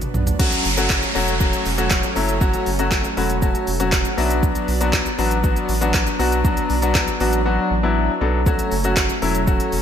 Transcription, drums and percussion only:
0.01 closed hi-hat, mid tom, shaker
0.14 mid tom, shaker
0.27 closed hi-hat, floor tom, shaker
0.40 kick, crash, shaker
0.52 closed hi-hat, shaker
0.65 open hi-hat, shaker
0.77 closed hi-hat, shaker
0.90 kick, snare, clap, shaker
1.03 closed hi-hat, shaker
1.15 open hi-hat, shaker
1.28 closed hi-hat, shaker
1.40 kick, shaker
1.53 closed hi-hat, shaker
1.65 open hi-hat, shaker
1.78 closed hi-hat, shaker
1.91 kick, snare, clap, shaker
2.03 closed hi-hat, shaker
2.16 open hi-hat, shaker
2.29 closed hi-hat, shaker
2.41 kick, shaker
2.54 closed hi-hat, shaker
2.66 open hi-hat, shaker
2.79 closed hi-hat, shaker
2.91 kick, snare, clap, shaker
3.04 closed hi-hat, shaker
3.17 open hi-hat, shaker
3.30 closed hi-hat, shaker
3.42 kick, shaker
3.55 closed hi-hat, shaker
3.67 open hi-hat, shaker
3.80 closed hi-hat, shaker
3.92 kick, snare, clap, shaker
4.05 closed hi-hat, shaker
4.18 open hi-hat, shaker
4.30 closed hi-hat, shaker
4.43 kick, shaker
4.55 closed hi-hat, shaker
4.68 open hi-hat, shaker
4.81 closed hi-hat, shaker
4.93 kick, snare, clap, shaker
5.06 closed hi-hat, shaker
5.19 open hi-hat, shaker
5.31 closed hi-hat, shaker
5.44 kick, shaker
5.56 closed hi-hat, shaker
5.69 open hi-hat, shaker
5.82 closed hi-hat, shaker
5.94 kick, snare, clap, shaker
6.07 closed hi-hat, shaker
6.20 open hi-hat, shaker
6.32 closed hi-hat, shaker
6.45 kick, shaker
6.57 closed hi-hat, shaker
6.70 open hi-hat, shaker
6.82 closed hi-hat, shaker
6.95 kick, snare, clap, shaker
7.08 closed hi-hat, shaker
7.20 open hi-hat, shaker
7.33 closed hi-hat, shaker
8.46 kick, shaker
8.59 closed hi-hat, shaker
8.72 open hi-hat, shaker
8.84 closed hi-hat, shaker
8.97 kick, snare, clap, shaker
9.09 closed hi-hat, shaker
9.22 open hi-hat, shaker
9.35 closed hi-hat, shaker
9.47 kick, shaker
9.60 closed hi-hat, shaker
9.72 open hi-hat, shaker

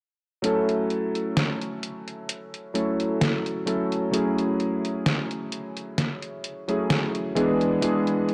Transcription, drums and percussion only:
0.44 closed hi-hat
0.69 closed hi-hat
0.90 closed hi-hat
1.15 closed hi-hat
1.37 snare, closed hi-hat
1.61 closed hi-hat
1.83 closed hi-hat
2.08 closed hi-hat
2.29 closed hi-hat
2.54 closed hi-hat
2.75 closed hi-hat
3.00 closed hi-hat
3.21 snare, closed hi-hat
3.46 closed hi-hat
3.67 closed hi-hat
3.92 closed hi-hat
4.14 closed hi-hat
4.38 closed hi-hat
4.60 closed hi-hat
4.85 closed hi-hat
5.06 snare, closed hi-hat
5.31 closed hi-hat
5.52 closed hi-hat
5.77 closed hi-hat
5.98 snare, closed hi-hat
6.22 closed hi-hat
6.44 closed hi-hat
6.69 closed hi-hat
6.90 snare, closed hi-hat
7.15 closed hi-hat
7.37 closed hi-hat
7.61 closed hi-hat
7.82 closed hi-hat
8.07 closed hi-hat
8.29 closed hi-hat

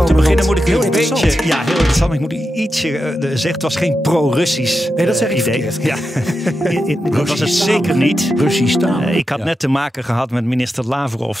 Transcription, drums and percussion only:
0.26 closed hi-hat
0.38 cross-stick, closed hi-hat
0.67 struck metal
0.82 closed hi-hat
0.95 closed hi-hat
0.98 closed hi-hat
1.00 closed hi-hat
1.03 closed hi-hat
1.04 closed hi-hat
1.08 closed hi-hat
1.23 kick, struck metal
1.33 struck metal
1.39 cross-stick, closed hi-hat, struck metal
1.51 snare, closed hi-hat
1.67 snare
1.70 snare
1.76 snare
1.80 snare, mid tom, struck metal
1.85 snare
1.89 snare
1.96 closed hi-hat, mid tom, struck metal
2.24 closed hi-hat
2.27 closed hi-hat
2.30 closed hi-hat
2.33 closed hi-hat
2.36 closed hi-hat
2.44 closed hi-hat
2.48 closed hi-hat
2.52 closed hi-hat
2.81 closed hi-hat
3.09 closed hi-hat
3.12 closed hi-hat
3.17 closed hi-hat
3.21 closed hi-hat
3.27 closed hi-hat
3.31 closed hi-hat
3.37 closed hi-hat
3.66 closed hi-hat
3.94 closed hi-hat
4.22 closed hi-hat
4.50 closed hi-hat
4.79 closed hi-hat
4.87 closed hi-hat
4.96 closed hi-hat
5.07 closed hi-hat
5.35 closed hi-hat
5.64 closed hi-hat
6.20 closed hi-hat
6.48 closed hi-hat
6.77 closed hi-hat
7.05 closed hi-hat
7.33 closed hi-hat
7.62 closed hi-hat
7.90 closed hi-hat
8.18 closed hi-hat
8.47 closed hi-hat
8.55 closed hi-hat
8.64 closed hi-hat
8.75 closed hi-hat
9.03 closed hi-hat

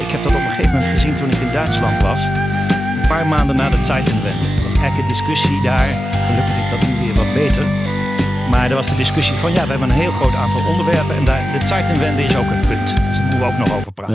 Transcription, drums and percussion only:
0.29 kick, ride, low conga
0.63 kick, ride
0.81 high conga
0.98 kick, ride
1.15 high conga
1.32 snare, ride
1.66 ride, low conga
1.84 high conga
2.00 kick, ride
2.35 ride, high conga
2.69 snare, ride
3.04 kick, ride, low conga
3.38 kick, ride
3.56 high conga
3.72 kick, ride
3.90 high conga
4.06 snare, ride, high conga
4.25 high conga
4.42 snare, low conga
4.58 floor tom, low conga
4.75 kick, ride
4.93 high conga
5.10 ride
5.44 snare, ride
5.78 kick, ride, low conga
6.13 ride
6.47 ride, high conga
6.81 snare, ride
7.00 high conga
7.16 kick, ride, low conga
7.34 high conga
7.50 kick, ride
7.69 high conga
7.84 ride
8.18 snare, ride
8.53 kick, ride, low conga
8.87 ride
9.22 ride, high conga
9.56 snare, ride
9.73 high conga
9.90 kick, ride
10.07 high conga
10.24 kick, ride
10.42 high conga
10.59 ride
10.93 snare, ride
11.27 kick, ride, low conga
11.61 ride
11.95 ride, high conga
12.30 snare, ride
12.63 kick, ride, low conga
12.81 high conga
12.97 kick, ride
13.16 high conga, low conga
13.32 ride
13.66 snare, ride

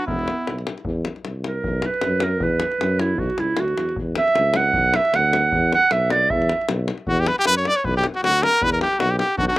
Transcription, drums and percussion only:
0.08 davul low
0.19 davul high
0.28 davul high
0.47 davul high
0.59 davul high
0.67 davul high
0.78 davul high
0.85 davul low
1.05 davul high
1.16 davul high
1.25 davul high
1.44 davul high
1.64 davul low
1.82 davul high
1.94 davul high
2.01 davul high
2.20 davul high
2.40 davul low
2.60 davul high
2.72 davul high
2.81 davul high
3.00 davul high
3.18 davul low
3.30 davul high
3.38 davul high
3.57 davul high
3.68 davul high
3.78 davul high
3.89 davul high
3.96 davul low
4.15 davul high
4.28 davul high
4.35 davul high
4.54 davul high
4.74 davul low
4.94 davul high
5.05 davul high
5.14 davul high
5.33 davul high
5.52 davul low
5.73 davul high
5.83 davul high
5.91 davul high
6.10 davul high
6.30 davul low
6.42 davul high
6.49 davul high
6.61 davul high
6.69 davul high
6.88 davul high
6.98 davul high
7.07 davul low
7.26 davul high
7.38 davul high
7.45 davul high
7.65 davul high
7.84 davul low
8.04 davul high
8.14 davul high
8.24 davul high
8.43 davul high
8.62 davul low
8.81 davul high
8.93 davul high
9.00 davul high
9.19 davul high
9.38 davul low
9.50 davul high

